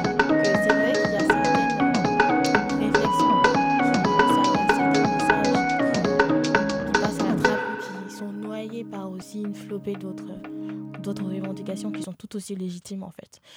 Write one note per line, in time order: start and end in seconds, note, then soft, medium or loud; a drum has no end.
0.00 7.51 D#3 medium
0.00 7.50 B3 medium
0.00 7.51 C#4 medium
0.04 0.18 G#4 medium
0.04 0.11 F#5 loud
0.04 kick loud
0.04 tambourine medium
0.04 muted conga soft
0.19 cross-stick medium
0.19 closed hi-hat soft
0.19 tambourine soft
0.29 0.43 D#4 medium
0.29 1.26 D#5 loud
0.29 muted conga medium
0.29 high conga loud
0.45 closed hi-hat medium
0.45 tambourine medium
0.54 0.64 G#1 loud
0.54 0.68 G#3 medium
0.54 kick loud
0.54 tambourine medium
0.69 0.78 C#4 medium
0.69 cross-stick medium
0.69 closed hi-hat soft
0.69 tambourine soft
0.80 high conga medium
0.80 low conga medium
0.94 1.00 G#4 medium
0.94 closed hi-hat medium
0.94 tambourine medium
0.94 muted conga soft
1.05 kick loud
1.05 tambourine medium
1.05 high conga medium
1.19 1.29 D#4 medium
1.19 closed hi-hat soft
1.19 tambourine soft
1.19 muted conga soft
1.19 high conga medium
1.19 low conga loud
1.30 1.48 C#2 medium
1.30 1.81 G#5 loud
1.30 cross-stick medium
1.44 1.54 B4 medium
1.44 closed hi-hat soft
1.44 tambourine medium
1.44 muted conga soft
1.55 1.65 C#2 loud
1.55 1.63 C#4 loud
1.55 kick loud
1.55 tambourine medium
1.70 closed hi-hat soft
1.70 tambourine soft
1.80 1.88 C#4 loud
1.80 2.06 F#5 medium
1.80 muted conga medium
1.80 high conga loud
1.94 kick medium
1.94 closed hi-hat medium
1.94 mid tom loud
1.94 tambourine medium
1.94 high conga medium
1.94 low conga loud
2.04 2.18 G#4 medium
2.04 2.31 G#5 loud
2.04 kick loud
2.04 tambourine medium
2.04 muted conga soft
2.20 cross-stick medium
2.20 closed hi-hat soft
2.20 tambourine soft
2.28 2.43 D#4 medium
2.28 2.78 F#5 medium
2.28 muted conga soft
2.28 high conga loud
2.45 closed hi-hat medium
2.45 tambourine medium
2.54 3.11 C#2 medium
2.54 2.68 G#3 medium
2.54 kick loud
2.54 cross-stick medium
2.54 tambourine medium
2.54 muted conga soft
2.54 high conga medium
2.69 2.79 C#4 medium
2.69 closed hi-hat soft
2.69 tambourine soft
2.79 high conga medium
2.94 3.00 G#4 medium
2.94 cross-stick medium
2.94 closed hi-hat medium
2.94 tambourine medium
2.94 muted conga soft
3.04 3.51 B5 loud
3.04 kick loud
3.04 tambourine medium
3.19 3.49 G#1 loud
3.19 3.29 D#4 medium
3.19 closed hi-hat soft
3.19 tambourine soft
3.19 muted conga soft
3.19 low conga medium
3.30 mid tom loud
3.44 3.54 B4 medium
3.44 cross-stick medium
3.44 closed hi-hat medium
3.44 tambourine medium
3.44 muted conga medium
3.44 high conga medium
3.54 3.64 C#2 loud
3.54 3.63 C#4 loud
3.54 3.81 G#5 loud
3.54 kick loud
3.54 tambourine medium
3.70 tambourine soft
3.79 3.88 C#4 medium
3.79 4.06 F#5 loud
3.79 muted conga soft
3.79 high conga medium
3.94 kick medium
3.94 closed hi-hat medium
3.94 mid tom loud
3.94 tambourine medium
3.94 high conga medium
3.94 low conga loud
4.04 4.18 G#4 medium
4.04 4.56 B5 loud
4.04 kick loud
4.04 tambourine medium
4.04 muted conga soft
4.19 cross-stick medium
4.19 closed hi-hat soft
4.19 tambourine soft
4.29 4.43 D#4 medium
4.29 muted conga medium
4.29 high conga loud
4.44 closed hi-hat medium
4.44 tambourine medium
4.54 4.64 G#1 loud
4.54 4.68 G#3 medium
4.54 4.81 G#5 loud
4.54 kick loud
4.54 tambourine medium
4.54 muted conga soft
4.69 4.78 C#4 medium
4.69 cross-stick medium
4.69 closed hi-hat soft
4.69 tambourine soft
4.79 5.06 F#5 loud
4.79 high conga medium
4.79 low conga medium
4.94 5.00 G#4 medium
4.94 closed hi-hat medium
4.94 tambourine medium
4.94 muted conga medium
5.03 5.54 G#5 loud
5.03 kick loud
5.03 tambourine medium
5.03 high conga medium
5.19 5.29 D#4 medium
5.19 closed hi-hat soft
5.19 tambourine soft
5.19 muted conga soft
5.19 high conga medium
5.19 low conga loud
5.30 5.48 C#2 medium
5.30 cross-stick medium
5.44 5.54 B4 medium
5.44 closed hi-hat medium
5.44 tambourine medium
5.44 muted conga medium
5.54 5.64 C#2 loud
5.54 5.63 C#4 loud
5.54 5.81 F#5 loud
5.54 kick loud
5.54 tambourine medium
5.69 closed hi-hat soft
5.69 tambourine soft
5.79 5.88 C#4 medium
5.79 6.04 D#5 medium
5.79 muted conga soft
5.79 high conga loud
5.94 kick medium
5.94 closed hi-hat medium
5.94 mid tom loud
5.94 tambourine medium
5.94 high conga loud
5.94 low conga loud
6.04 6.18 G#4 medium
6.04 6.28 C#5 medium
6.04 kick loud
6.04 tambourine medium
6.04 muted conga soft
6.19 cross-stick medium
6.19 closed hi-hat soft
6.19 tambourine soft
6.29 6.43 D#4 medium
6.29 7.25 C#5 medium
6.29 muted conga soft
6.29 high conga medium
6.44 closed hi-hat medium
6.44 tambourine medium
6.55 6.96 C#2 medium
6.55 6.68 G#3 medium
6.55 kick loud
6.55 cross-stick medium
6.55 tambourine medium
6.55 muted conga soft
6.55 high conga medium
6.69 6.79 C#4 medium
6.69 closed hi-hat soft
6.69 tambourine soft
6.80 high conga medium
6.80 low conga medium
6.94 7.01 G#1 medium
6.94 7.00 G#4 medium
6.94 cross-stick medium
6.94 closed hi-hat medium
6.94 tambourine medium
6.94 muted conga soft
7.04 kick loud
7.04 tambourine medium
7.19 7.29 D#4 medium
7.19 closed hi-hat soft
7.19 tambourine soft
7.19 muted conga soft
7.19 low conga loud
7.30 7.40 G#1 medium
7.30 mid tom medium
7.44 7.54 B4 medium
7.44 cross-stick medium
7.44 closed hi-hat medium
7.44 tambourine medium
7.44 muted conga medium
7.44 high conga medium
7.54 12.04 C#3 medium
7.54 12.04 G#3 medium
7.54 12.04 D#4 medium
7.70 closed hi-hat soft
7.94 closed hi-hat medium
8.19 closed hi-hat soft
8.44 closed hi-hat medium
8.69 closed hi-hat soft
8.94 closed hi-hat medium
9.20 closed hi-hat soft
9.44 closed hi-hat medium
9.69 closed hi-hat soft
9.94 closed hi-hat medium
10.19 closed hi-hat soft
10.44 closed hi-hat medium
10.69 closed hi-hat soft
10.94 closed hi-hat medium
11.19 closed hi-hat soft
11.44 closed hi-hat medium
11.69 closed hi-hat soft
11.94 closed hi-hat medium